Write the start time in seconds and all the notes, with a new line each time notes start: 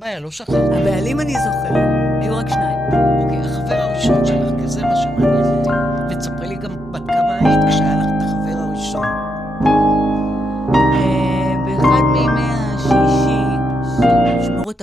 0.48 C2 D#3 A#3 F4
0.53 G4 D5
1.35 G5
1.70 C2 D#3 A#3
1.74 F4 G4 D#5
2.52 G5
2.88 C2 D#3 A#3 F4
2.93 G4 F5
3.71 D#5
4.04 A#1 D3 C4
4.08 F4 G4 D5
4.83 F5
5.17 A#1 D3 C4
5.21 F4 G4 D5
5.64 D5 C6
5.69 F6 G6
7.09 F5
7.40 G#1 D#3 C4 D4
7.45 G#4 G5
8.95 D#5 C6
9.01 D6 G#6
9.60 G#1 D#3 C4 D4
9.65 G#4 G#5
10.68 C2 D#3 C4
10.72 D4 G4 A#5
11.78 C2 D#3 C4
11.82 D4 G4 C6
12.18 D#5 C6
12.25 D6 G6
12.85 C2 D#3 C4
12.89 D4 G4 G5
13.98 A#1 F3 C4 D4
14.02 A#4 F5